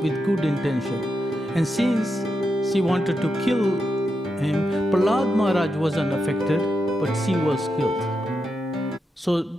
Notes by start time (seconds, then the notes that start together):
Already playing: G3 E4 G4
0.09 C3
0.37 G3
0.56 E4
0.85 G4
1.03 G4
1.32 G4
1.48 C3
1.78 G3
1.96 E4
2.25 G4
2.43 G4
2.71 G4
2.88 C3
3.17 G3
3.34 E4
3.64 G4
3.80 G4
4.08 G4
4.25 G2
4.53 G3
4.72 D4
5.01 B4
5.18 G4
5.47 B4
5.63 G2
5.92 G3
6.12 D4
6.40 B4
6.59 G4
6.88 B4
7.05 A2 A3 C4 F4 A4
7.33 A3
7.51 C4
7.80 A4
7.99 A2
8.26 B2
8.44 C3
8.73 G3
8.91 E4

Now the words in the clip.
with good intention. And since she wanted to kill him, Prahlad Maharaj wasn't affected, but she was killed. So